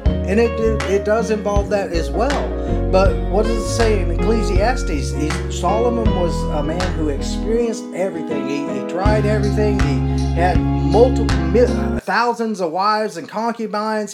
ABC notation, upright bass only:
X:1
M:4/4
L:1/16
Q:"Swing 16ths" 1/4=80
K:Db
V:1 name="Upright bass" clef=bass
E,,3 D,, E,,6 B,,,4 G,,,2- | G,,,3 A,,, G,,,6 D,,6 | =E,,,3 =B,,, E,,,4 z8 | D,,4 D,,4 D,,8 |]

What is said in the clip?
and it it does involve that as well. But what does it say in Ecclesiastes? He's, Solomon was a man who experienced everything. He, he tried everything. He had multiple thousands of wives and concubines.